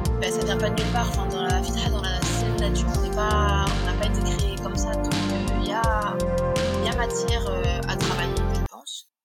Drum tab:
HH |xxxxxxxxxx-xxxxx|xxxxxxxxxx-xxxxx|xxxxxxxxxx-xxxxx|
SD |----o-------o---|----o-------o---|----o-------o---|
BD |o-----o-o-o-----|o-------o-o-----|o-----o-o-o-----|